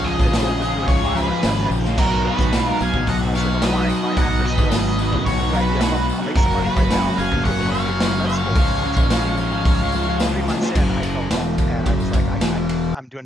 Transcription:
Already playing: C#2 C#3
0.04 F3 G#3 C#4 G#4 D#5, tambourine
0.08 F4
0.18 A#1 G#3 C#4 F4, kick, tambourine
0.32 C#3 F3 G#3 C#4 F4, snare, open hi-hat, tambourine
0.60 F3 G#3 C#4 F4, tambourine
0.74 G#1 G#3 C#4 F4
0.88 C#2 G#4 C#5, kick, open hi-hat, tambourine
1.01 G#3 C#4 F4, tambourine
1.15 F3 G#3 C#4 F4 G#4 B4, tambourine
1.29 G#3 C#4 F4
1.42 G#1 C#3 F3 G#3 C#4 F4, snare, open hi-hat, tambourine
1.55 G#3 C#4 F4
1.70 A#1, tambourine
1.83 G#3 C#4 F4, snare
1.97 B1 B2 F#3 B3 D#4 F#4 A#4, kick, crash
2.12 tambourine
2.24 F#3 B3 D#4 F#4 B4
2.38 B1 B3 D#4 F#4, kick, tambourine
2.53 B2 F#3 B3 D#4 F#4, snare, open hi-hat, tambourine
2.63 F4
2.67 A#4
2.80 B1 F#3 B3 D#4 F#4 F5 G#5, tambourine
2.94 B1 B3 D#4 F#4, kick
3.07 B1 D#5 F#5, kick, open hi-hat
3.21 B3 D#4 F#4, tambourine
3.35 F#3 B3 D#4 F#4 C#5 F5, tambourine
3.48 B3 D#4 F#4
3.61 B2 F#3 B3 D#4 F#4 B4 D#5, snare, open hi-hat, tambourine
3.76 B3 D#4 F#4
3.89 tambourine
4.03 B3 D#4 F#4
4.16 B1 B2 F#3 B3 D#4 F#4 D#5 F#5, kick, open hi-hat
4.31 tambourine
4.44 F#3 B3 D#4 F#4 B4 D#5
4.58 G#1 B3 D#4 F#4, kick, tambourine
4.71 B2 F#3 B3 D#4 F#4, snare, open hi-hat, tambourine
4.98 F#3 B3 D#4 F#4, tambourine
5.12 F#2 B3 D#4 F#4, kick
5.26 B1 F#4 C#5, kick, open hi-hat
5.40 B3 D#4 F#4
5.53 F#3 B3 D#4 F#4 B4, tambourine
5.67 B3 D#4 F#4
5.81 B2 F#3 B3 D#4 F#4, snare, open hi-hat, tambourine
5.94 B3 D#4 F#4, tambourine
6.09 tambourine
6.22 B3 D#4 F#4
6.35 F#1 F#2 C#3 F#3 A#3 C#4 F#4 A#4, kick, open hi-hat
6.39 F#4
6.51 tambourine
6.62 F#3 A#3 C#4 F#4 B4
6.67 F#4
6.76 F#1 F#3 A#3 C#4 F#4, kick, tambourine
6.90 F#2 C#3 F#3 A#3 C#4 F#4, snare, open hi-hat, tambourine
7.17 F#1 F#3 A#3 C#4 F#4 F5 G#5, tambourine
7.31 F#1 F#3 A#3 C#4 F#4, kick
7.44 F#1 C#5 F#5, kick, open hi-hat
7.59 F#3 A#3 C#4 F#4, tambourine
7.71 F#3 A#3 C#5 F5, tambourine
7.75 C#4 F#4
7.86 F#3 A#3 C#4 F#4, tambourine
8.00 F#2 C#3 F#3 A#3 C#4 F#4, snare, open hi-hat, tambourine
8.14 F#3 A#3 C#4 F#4
8.27 C#5 F5, tambourine
8.41 F#3 A#3 C#4 F#4
8.55 C#2 C#3 F3 G#3 C#4 F4, kick, open hi-hat, tambourine
8.70 tambourine
8.83 F3 G#3 C#4 F4, tambourine
8.96 A#1 G#3 C#4 F4, kick, tambourine
9.09 C#3 F3 G#3 C#4 F4, snare, open hi-hat, tambourine
9.24 tambourine
9.37 F3 G#3 C#4 F4, tambourine
9.51 G#1 G#3 C#4 F4, tambourine
9.65 C#2, kick, open hi-hat, tambourine
9.79 G#3 C#4 F4, tambourine
9.92 F3 G#3 C#4 F4, tambourine
10.07 G#3 C#4 F4
10.20 C#3 F3 G#3 C#4 F4, snare, open hi-hat, tambourine
10.33 G#3 C#4 F4
10.48 snare, tambourine
10.61 G#3 C#4 F4, snare
10.75 F#1 F#2 C#3 F#3, kick, crash
10.89 tambourine
11.03 ride, tambourine
11.17 tambourine
11.30 E1 E2 B2 E3, snare, ride, tambourine
11.58 kick, ride, tambourine
11.85 F#1 F#2 C#3 F#3, kick, ride, tambourine
12.00 tambourine
12.13 kick, ride, tambourine
12.40 E1 E2 B2 E3, snare, ride, tambourine
12.69 ride, tambourine
12.82 tambourine

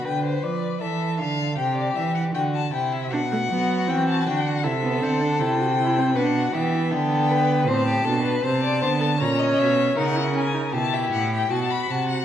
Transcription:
0.05 D3 B4 G5
0.24 C5
0.43 F3 D5
0.81 E3 A4 E5
1.20 D3 F5
1.58 C3 G4 G5
1.77 D5
1.96 E3 E5
2.14 F#5
2.34 D3 F#4 G5
2.55 A5
2.73 C3 E4 G5
2.93 E5
3.12 B2 D4 F#4 F#5
3.32 A3
3.50 F#3 B3
3.88 E3 C4 G5
4.08 A5
4.26 D3 D4 G5
4.46 F#5
4.63 C3 E4 A4 E5
4.83 B3
5.02 D3 C4 F#5
5.21 D4
5.40 C3 E4 G5
5.60 F#4
5.80 E4
5.98 C4
6.15 B2 D4 B4 F#5
6.35 F#4
6.53 E3 B3 G4 E5
6.91 D3 A4 G5
7.31 B4
7.68 A2 C4 C5 A5
7.87 G4
8.05 B2 D4 A4
8.23 B4
8.44 C3 C4 C5 A5
8.63 D5
8.82 D3 B3 C5
9.00 A4
9.19 A#2 C#4 C#5 A#5
9.39 D#5
9.59 B2 E5
9.97 C#3 D#4 A#4 F#5
10.16 E4
10.34 C#4 G#5
10.54 D#4
10.73 B2 E4 G4 A5
10.93 E5
11.12 A2 F#5
11.32 G5
11.50 B2 F#4 A5
11.70 B5
11.89 C3 A5
12.09 F#5

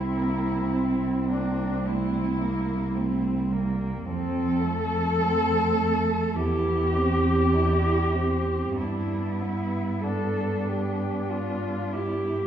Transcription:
Already playing: C2 C4 E4
0.16 A#3
0.73 C4
1.29 A#3 D4
1.85 A3 C4 E4
2.39 A#3
2.94 A3 C4
3.50 G3 A#3
4.06 F2 F3 C4 A4
4.64 A3
5.19 A3 C4
5.78 A3
6.35 E2 B3 E4 G4
6.95 C4
7.54 D4 E4
8.15 C4
8.77 G2 B3 D4 E4
9.41 B3
10.03 D4 A4
10.68 G4
11.31 F4
11.93 E4 G4

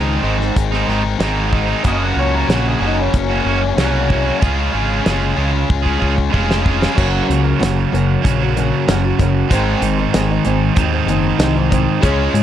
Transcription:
Already playing: C#2 G#2 D#3 G#3 C4 D#4
0.22 G#1 G#2 D#3 G#3 C4 D#4
0.38 muted distorted electric guitar stroke, snare
0.56 G#1, kick, closed hi-hat
0.71 G#3 C4 D#4, snare
0.87 G#1 D#3 G#3 C4 D#4, snare
1.04 muted distorted electric guitar stroke
1.19 G#1 G#2 D#3 G#3 C4 D#4, snare, closed hi-hat
1.51 D#3 G#3 C4 D#4, kick
1.67 G#3 C4 D#4
1.83 F#1 F#2 C#3 F#3 A#3 C#4 F#4 D#5, kick, closed hi-hat
2.03 F#5
2.16 C#2 F#3 A#3 C#4 C#5
2.20 F#4
2.34 A#4
2.48 A#1 F#2 C#3 F#3 A#3 C#4 F#4, snare, closed hi-hat
2.68 G#4
2.81 F#1 F#2 C#3 F#3 A#3 C#4 F#4
2.86 D#4
2.97 C#4, muted distorted electric guitar stroke
3.13 F#1 C#4, kick, closed hi-hat
3.30 F#3 A#3 C#4 F#4
3.45 F#1 F#3 A#3 C#4
3.50 F#4
3.63 muted distorted electric guitar stroke
3.77 C2 F#2 C#3 F#3 A#3 C#4 F#4, snare, closed hi-hat
4.09 F#3 A#3 C#4, kick
4.13 F#4
4.25 F#3 A#3 C#4 F#4
4.40 C#2 C#3 G#3 C#4 F4 G#4, kick, closed hi-hat
4.72 G#1 G#3 C#4 F4 G#4
5.03 F#1 C#3 G#3 C#4 F4 G#4, snare, closed hi-hat
5.36 C#2 C#3 G#3 C#4 F4 G#4
5.51 muted distorted electric guitar stroke
5.70 C#2, kick
5.82 C#4 F4 G#4, kick
5.98 G#3 C#4 F4 G#4
6.02 C#2, kick
6.15 muted distorted electric guitar stroke, kick
6.29 C#3 G#3 C#4 F4 G#4
6.34 F1, kick
6.51 snare
6.62 G#3 C#4 F4 G#4, kick
6.79 C#4 F4 G#4, snare
6.94 F#1 F#2 C#3 F#3 A#3 C#4 F#4 A#4, kick, crash
7.28 C#2 F#2 C#3, closed hi-hat
7.44 C#4 F#4 A#4
7.59 F#1 F#2 C#3 F#3 C#4 F#4 A#4, snare, closed hi-hat
7.76 C#4 F#4 A#4
7.92 F#1 F#2 C#3 F#3 C#4 F#4 A#4, closed hi-hat
8.21 A#1 F#2 C#3 F#3 A#3 C#4 F#4, kick
8.26 closed hi-hat
8.41 C#4 F#4 A#4
8.56 F#2 C#3 F#3 C#4 F#4 A#4, closed hi-hat
8.88 F#1 F#2 C#3 F#3 C#4 F#4 A#4, snare, closed hi-hat
9.04 C#4 F#4 A#4
9.19 F#1 F#2 C#3 F#3 C#4 F#4 A#4, kick, closed hi-hat
9.48 G#1 G#2 D#3 G#3 C4 D#4, kick, closed hi-hat
9.52 D#4 G#4
9.81 G#1 G#2 D#3, closed hi-hat
9.98 G#3 C4 D#4 G#4
10.13 G#1 G#2 D#3 G#3 C4 D#4 G#4, snare, closed hi-hat
10.29 G#3 C4 D#4 G#4
10.45 G#1 G#2 D#3 G#3 C4 D#4 G#4, closed hi-hat
10.74 D#2 G#2 D#3 G#3 C4 D#4, kick, closed hi-hat
10.92 G#3 C4 D#4 G#4
11.06 F#1 G#2 D#3 G#3 C4 D#4 G#4, closed hi-hat
11.39 C2 G#2 D#3 G#3 C4 D#4 G#4, snare, closed hi-hat
11.56 G#3 C4 D#4 G#4
11.71 G#2 D#3 G#3 C4 D#4 G#4, kick, closed hi-hat
12.01 C#2 C#3 G#3 C#4 F4 G#4 C#5, kick, closed hi-hat
12.05 F4 G#4
12.34 G#2 C#3 G#3, closed hi-hat

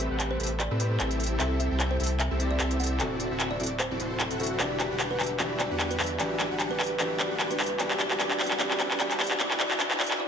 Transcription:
Already playing: A3 G4 B4 C5
0.11 A1 C4 G4 A4 B4 F#5
0.20 clap, closed hi-hat
0.31 C5
0.40 A1 C4 G4 A4 B4 E5, closed hi-hat
0.43 closed hi-hat
0.47 closed hi-hat
0.60 D5, clap, closed hi-hat
0.71 A2 C4 G4 A4 B4 E5
0.79 A3 G4 B4 C5, closed hi-hat
1.00 A1 C4 E4 G4 A4 E5, clap, closed hi-hat
1.11 closed hi-hat
1.20 closed hi-hat
1.24 closed hi-hat
1.27 closed hi-hat
1.38 C2 C3 C4 E4 G4 A4 E5, clap, closed hi-hat
1.60 E5, closed hi-hat
1.71 C2 C4 E4 G4 A4 G5
1.80 clap, closed hi-hat
1.91 C5
2.00 C2 C4 E4 G4 A4 E5, closed hi-hat
2.04 closed hi-hat
2.07 closed hi-hat
2.20 E5, clap, closed hi-hat
2.31 C2 C4 E4 G4 A4 E5
2.38 C3 C4 E4, closed hi-hat
2.42 D5
2.51 D5
2.60 C2 C4 E4 G4 A4 E5, clap, closed hi-hat
2.71 closed hi-hat
2.80 F#5, closed hi-hat
2.84 closed hi-hat
2.87 closed hi-hat
2.98 D1 D3 C4 E4 F#4 A4 D5, clap, closed hi-hat
3.02 F#4
3.20 closed hi-hat
3.31 D1 C4 E4 F#4 A4 E5
3.40 clap, closed hi-hat
3.51 D5
3.60 D1 C4 E4 F#4 A4 D5, closed hi-hat
3.63 closed hi-hat
3.66 closed hi-hat
3.80 C5, clap, closed hi-hat
3.91 D1 C4 E4 F#4 A4 D5
4.00 D1 C4 E4 F#4 A4 C5, closed hi-hat
4.20 clap, closed hi-hat
4.31 D1 C4 E4 F#4 A4 F#5, closed hi-hat
4.39 D3 C4 E4 F#4, closed hi-hat
4.43 closed hi-hat
4.46 closed hi-hat
4.58 E1 E3 D4 F#4 G4 B4 D5 E5, clap, closed hi-hat, riser
4.62 G4
4.80 D5, clap, closed hi-hat
4.91 E1 D4 F#4 G4 B4 F#5
5.00 clap, closed hi-hat
5.11 B4
5.20 E1 D4 F#4 G4 B4 E5, clap, closed hi-hat
5.23 closed hi-hat
5.26 closed hi-hat
5.38 E1 E3 D4 F#4 G4 B4 D5 E5, clap, closed hi-hat
5.60 D5, clap, closed hi-hat
5.71 E2 D4 F#4 G4 B4 F#5
5.80 clap, closed hi-hat
5.91 B4, closed hi-hat
6.00 E2 D4 F#4 G4 B4 E5, clap, closed hi-hat
6.03 closed hi-hat
6.06 closed hi-hat
6.18 A1 E3 D4 F#4 G4 B4 D5 E5, clap, closed hi-hat
6.22 G4
6.40 D5, clap, closed hi-hat
6.51 A1 D4 F#4 G4 B4 F#5
6.60 clap, closed hi-hat
6.71 B4
6.80 A1 D4 F#4 G4 B4 E5, clap, closed hi-hat
6.83 closed hi-hat
6.86 closed hi-hat
6.98 A1 E3 D4 F#4 G4 B4 D5 E5, clap, closed hi-hat
7.02 G4
7.20 D5, clap, closed hi-hat
7.31 A1 D4 F#4 G4 B4 F#5
7.40 clap, closed hi-hat
7.51 B4, closed hi-hat
7.60 C2 D4 F#4 G4 B4 E5, clap, closed hi-hat
7.63 closed hi-hat
7.66 closed hi-hat
7.78 C2 E3 D4 F#4 G4 B4 D5 E5, clap, closed hi-hat
7.91 clap
8.00 D5, clap, closed hi-hat
8.11 C2 D4 F#4 G4 B4 F#5, clap
8.18 C2 E3 D4 F#4 G4 B4 D5 E5, clap, closed hi-hat
8.31 clap
8.40 D5, clap, closed hi-hat
8.43 closed hi-hat
8.46 closed hi-hat
8.51 C2 D4 F#4 G4 B4 F#5, clap
8.58 C2 E3 D4 F#4 G4 B4 D5 E5, clap, closed hi-hat
8.71 clap
8.80 D5, clap, closed hi-hat
8.91 C2 D4 F#4 G4 B4 F#5, clap
8.98 C2 E3 D4 F#4 G4 B4 D5 E5, clap, closed hi-hat
9.02 G4
9.11 clap, closed hi-hat
9.20 D5, clap, closed hi-hat
9.24 closed hi-hat
9.27 closed hi-hat
9.31 D1 D4 F#4 G4 B4 F#5, clap
9.38 D1 E3 D4 F#4 B4 D5 E5, clap, closed hi-hat
9.51 clap
9.58 D1 E3 D4 F#4 B4 D5 E5, clap, closed hi-hat
9.71 clap
9.78 D1 E3 D4 F#4 B4 D5 E5, clap, closed hi-hat
9.91 clap
9.98 D1 E3 D4 F#4 B4 D5 E5, clap, closed hi-hat
10.04 closed hi-hat
10.07 closed hi-hat
10.11 clap
10.20 D5, swell

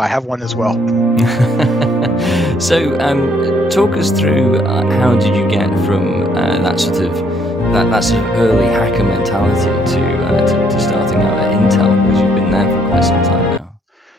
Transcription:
0.42 A#2 C4
0.48 D4 F4
0.53 A#2 C4 D4
0.76 C5
0.96 F4
1.40 A#4
1.63 C5
1.85 F4
2.06 F2 D4
2.13 C4
2.18 F4
2.23 G#3 G4
2.27 F2
2.49 C5
2.70 G4
2.90 C5
3.12 A#4
3.35 C5
3.55 G4
3.77 C4
3.83 G2
3.87 C4
3.92 D#4
3.96 G2 C4 G4
4.00 G2 D#4
4.22 C5
4.43 G4
4.64 C5
4.87 A#4
5.10 C5
5.31 G4
5.53 D#4
5.58 F2
5.63 A#3
5.67 D4
5.72 F2 A#3 G#4
5.76 F2 D4
6.00 A#4
6.20 G#4
6.43 A#4
6.67 G#4
6.90 A#4
7.13 G#4
7.37 D4
7.58 A#1 A#2 A#3 F4 A#4 C5
7.82 F3
8.04 A#1 A#2 A#3 F4 A#4 C5
8.28 C4
8.50 A#1 A#2 A#3 C4 F4 A#4 C5 D5
8.73 A#4
8.95 A#1 A#2 A#3 F4 A#4 C5
9.17 C4
9.39 F1 F2 G#3 F4 G4 C5
9.61 C3
9.84 F1 F2 G#3 F4 G4 C5
10.06 C4
10.28 F1 F2 G#3 F4 G4 C5 D5
10.50 C5
10.72 F1 F2 G#3 F4 G4 C5
10.95 C4
11.14 G1 G2 A#3 D#4 C5 D#5
11.19 G4
11.38 G3
11.60 G1 G2 A#3 D#4 G4 C5
11.83 C4
12.04 G1 G2 A#3 D#4 G4 C5
12.28 A#4
12.49 G1 G2 A#3 D#4 G4 C5
12.71 C4
12.92 F1 F2 A#3 D4 G#4 A#4 F5
13.16 F3
13.38 F1 F2 A#3 D4 G#4 A#4

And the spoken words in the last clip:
I have one as well. so, um, talk us through uh, how did you get from uh, that sort of that, that sort of early hacker mentality to, uh, to to starting out at Intel because you've been there for quite some time now.